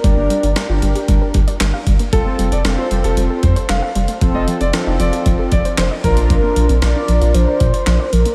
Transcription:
<<
  \new Staff \with { instrumentName = "Grand piano" } { \time 4/4 \key f \mixolydian \tempo 4 = 115 r1 | a'16 r8 d''16 r16 c''16 r16 a'16 r8 c''8 f''8. r16 | r16 ees''16 r16 d''16 r8 d''8 r8 d''8 c''16 r16 bes'16 r16 | r1 | }
  \new Staff \with { instrumentName = "Soft synth lead" } { \time 4/4 \key f \mixolydian d''4. r2 r8 | r1 | r1 | bes'4 d''4 c''4. bes'8 | }
  \new Staff \with { instrumentName = "Analog polysynth" } { \time 4/4 \key f \mixolydian <d' g' bes'>8. r16 <d' g' bes'>4. r4. | <c' f' a'>8. r16 <c' f' a'>4. r4. | <c' f' a'>8. r16 <c' f' a'>4. r4 <d' f' bes'>8~ | <d' f' bes'>8 r8 <d' f' bes'>4. r4. | }
  \new Staff \with { instrumentName = "Synth arpeggio sound" } { \clef bass \time 4/4 \key f \mixolydian g16 bes16 g16 d'16 g16 f'16 g16 g'16 g16 bes'16 g16 d''16 g16 f''16 g16 bes16 | g16 a16 g16 c'16 g16 f'16 g16 g'16 g16 a'16 g16 c''16 g16 f''16 g16 a16 | f16 a16 f16 c'16 f16 ees'16 f16 f'16 f16 a'16 f16 c''16 f16 ees''16 f16 bes16 | f16 bes16 f16 c'16 f16 d'16 f16 f'16 f16 bes'16 f16 c''16 f16 d''16 f16 bes16 | }
  \new Staff \with { instrumentName = "Analog synth bass" } { \clef bass \time 4/4 \key f \mixolydian g,,16 g,,16 r16 g,,16 r16 g,,16 g,,16 r16 g,,16 r16 g,,16 r16 g,,16 r16 g,,16 r16 | f,,16 r16 f,,16 f,,16 f,,16 r16 f,,16 f,,16 f,,16 r16 f,16 r16 f,,16 r16 f,,16 r16 | f,,16 f,,16 r16 f,,16 r16 f,,16 f,,16 r16 f,,16 r16 f,,16 r16 f,,16 r16 bes,,8~ | bes,,16 r16 bes,,16 bes,,16 bes,,16 r16 bes,,16 bes,,16 bes,,16 r16 bes,16 r16 bes,,16 r16 bes,,16 r16 | }
  \new DrumStaff \with { instrumentName = "Drums" } \drummode { \time 4/4 <hh bd>8 hh16 hh16 <hh sn>8 hh16 hh16 <hh bd>8 <hh bd>16 hh16 <hc hh sn>8 <hh bd>16 hh16 | <hh bd>8 hh16 hh16 <hh sn>8 hh16 hh16 hh8 <hh bd>16 hh16 <hc hh sn>8 hh16 hh16 | <hh bd>8 hh16 hh16 <hh sn>8 hh16 hh16 <hh bd>8 <hh bd>16 hh16 <hc hh sn>8 <hh bd>16 hh16 | <hh bd>8 hh16 hh16 <hh sn>8 hh16 hh16 hh8 <hh bd>16 hh16 <hc hh sn>8 hh16 hh16 | }
>>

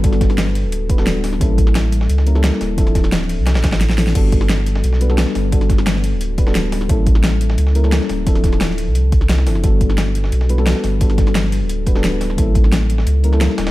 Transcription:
<<
  \new Staff \with { instrumentName = "FM electric piano" } { \time 4/4 \key g \major \tempo 4 = 175 <g b d' fis' a'>2~ <g b d' fis' a'>8 <g b d' fis' b'>16 <g b d' fis' a'>16 r4 | <g bes cis' e' a'>2~ <g bes cis' e' a'>8 <g bes cis' e' bes'>16 <g bes cis' e' a'>16 r4 | <f c' d' e' a'>2~ <f c' d' e' a'>8 r4 <f c' d' e' a'>8 | <g b d' fis' a'>2~ <g b d' fis' a'>8 <g b d' fis' b'>16 <g b d' fis' a'>16 r4 |
<g b d' fis' a'>2~ <g b d' fis' a'>8 <g b d' fis' b'>16 <g b d' fis' a'>16 r4 | <g bes cis' e' a'>2~ <g bes cis' e' a'>8 <g bes cis' e' bes'>16 <g bes cis' e' a'>16 r4 | <f c' d' e' a'>2~ <f c' d' e' a'>8 r4 <f c' d' e' a'>8 | <g b d' fis' a'>2~ <g b d' fis' a'>8 <g b d' fis' b'>16 <g b d' fis' a'>16 r4 |
<g b d' fis' a'>2~ <g b d' fis' a'>8 <g b d' fis' b'>16 <g b d' fis' a'>16 r4 | <g bes cis' e' a'>2~ <g bes cis' e' a'>8 <g bes cis' e' bes'>16 <g bes cis' e' a'>16 r4 | }
  \new Staff \with { instrumentName = "Sub bass" } { \clef bass \time 4/4 \key g \major g,,4.~ g,,16 d,,2~ d,,16 | a,,2 cis,4~ cis,16 r16 d,,8~ | d,,4.~ d,,16 c,8 a,,16 a,,4. | g,,2 b,,4~ b,,16 r16 g,,8~ |
g,,4.~ g,,16 d,,2~ d,,16 | a,,2 cis,4~ cis,16 r16 d,,8~ | d,,4.~ d,,16 c,4.~ c,16 g,,16 f,,16 | g,,2 b,,4~ b,,16 r16 g,,8~ |
g,,4.~ g,,16 d,,2~ d,,16 | a,,2 cis,4~ cis,16 r16 d,,8 | }
  \new DrumStaff \with { instrumentName = "Drums" } \drummode { \time 4/4 <hh bd>16 <hh sn>16 <hh bd sn>16 <hh sn>16 <hh sn>16 sn16 <hh hho>8 hh8 <hh bd>16 sn16 <hh sn>8 <hh hho sn>16 sn16 | <hh bd>8 <hh bd>16 sn16 <hh sn>8 hh16 sn16 hh16 sn16 hh16 sn16 <hh sn>16 sn16 <hh hho sn>8 | <hh bd>16 <hh sn>16 <hh bd sn>16 <hh sn>16 <hh sn>16 sn16 <hh hho>8 <hh sn>16 <hh sn>16 <hh bd sn>16 <hh sn>16 <hh sn>16 sn16 <hh hho sn>16 sn16 | <cymc hh bd>8 <hh bd>16 sn16 <hh sn>8 hh16 sn16 hh16 sn16 hh16 sn16 <hh sn>16 sn16 <hh hho sn>8 |
<hh bd>16 <hh sn>16 <hh bd sn>16 <hh sn>16 <hh sn>16 sn16 <hh hho>8 hh8 <hh bd>16 sn16 <hh sn>8 <hh hho sn>16 sn16 | <hh bd>8 <hh bd>16 sn16 <hh sn>8 hh16 sn16 hh16 sn16 hh16 sn16 <hh sn>16 sn16 <hh hho sn>8 | <hh bd>16 <hh sn>16 <hh bd sn>16 <hh sn>16 <hh sn>16 sn16 <hh hho>8 hh8 <hh bd>16 sn16 <hh sn>16 sn16 <hh hho sn>16 sn16 | <hh bd>8 <hh bd>16 sn16 <hh sn>8 hh16 sn16 hh16 sn16 hh16 sn16 <hh sn>16 sn16 <hh hho sn>8 |
<hh bd>16 <hh sn>16 <hh bd sn>16 <hh sn>16 <hh sn>16 sn16 <hh hho>8 hh8 <hh bd>16 sn16 <hh sn>8 <hh hho sn>16 sn16 | <hh bd>8 <hh bd>16 sn16 <hh sn>8 hh16 sn16 hh8 hh16 sn16 <hh sn>16 sn16 <hh hho sn>16 <hh sn>16 | }
>>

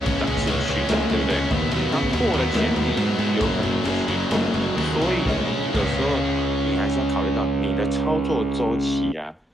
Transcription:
<<
  \new Staff \with { instrumentName = "Overdriven electric guitar" } { \clef bass \time 4/4 \key ces \lydian \tempo 4 = 131 <des aes des'>8 <des aes des'>8 <des aes des'>8 <des aes des'>8 <des aes des'>8 <des aes des'>8 <des aes des'>8 <ces ges ces'>8 | <ces ges ces'>8 <ces ges ces'>8 <ces ges ces'>8 <ces ges ces'>8 <ces ges ces'>8 <ces ges ces'>8 <ces ges ces'>8 <ces ges ces'>8 | <ges, des ges>8 <ges, des ges>8 <ges, des ges>8 <ges, des ges>8 <ges, des ges>8 <ges, des ges>8 <ges, des ges>8 <ges, des ges>8 | <des aes des'>8 r8 <des aes des'>2.~ |
<des aes des'>1 | }
  \new Staff \with { instrumentName = "Picked electric bass" } { \clef bass \time 4/4 \key ces \lydian des,8 des,8 des,8 des,8 des,8 des,8 des,8 ees,8 | ees,8 des8 ees,8 ees,8 ees,8 ees,8 aes,8 aes,8 | ges,,8 ges,,8 ges,,8 ges,,8 ges,,8 ges,,8 ees,8 c,8 | des,8 r8 des,2.~ |
des,1 | }
  \new DrumStaff \with { instrumentName = "Drums" } \drummode { \time 4/4 <bd cymr>8 cymr16 bd16 cymr8 cymr8 <cymr sn>8 cymr8 cymr8 <bd cymr sn>8 | cymr8 cymr16 bd16 cymr8 cymr8 <cymr sn>8 cymr8 cymr8 cymr8 | <bd cymr>8 cymr8 cymr8 cymr8 <cymr sn>8 cymr8 cymr8 cymr8 | <bd sn>4 <cymc bd>4 r4 r4 |
r4 r4 r4 r4 | }
>>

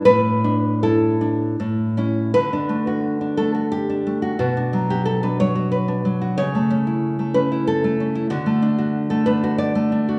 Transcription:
\new Staff \with { instrumentName = "Nylon-string guitar" } { \time 3/4 \key d \major \tempo 4 = 90 << { b'4 a'4 r4 | b'4. a'8 g'4 | fis'8. g'16 a'16 b'16 cis''8 b'4 | cis''4. b'8 a'4 |
fis'4~ fis'16 a'16 b'8 d''4 | } \\ { a,8 d'8 e'8 d'8 a,8 <cis' e'>8 | d16 d'16 a16 fis'8 d'16 a16 fis'8 d'16 a16 fis'16 | b,16 d'16 fis16 fis'8 d'16 fis16 fis'8 d'16 fis16 fis'16 | cis16 a16 cis'16 e'8 a16 cis'16 e'8 a16 cis'16 e'16 |
d16 a16 d'16 fis'8 a16 d'16 fis'8 a16 d'16 fis'16 | } >> }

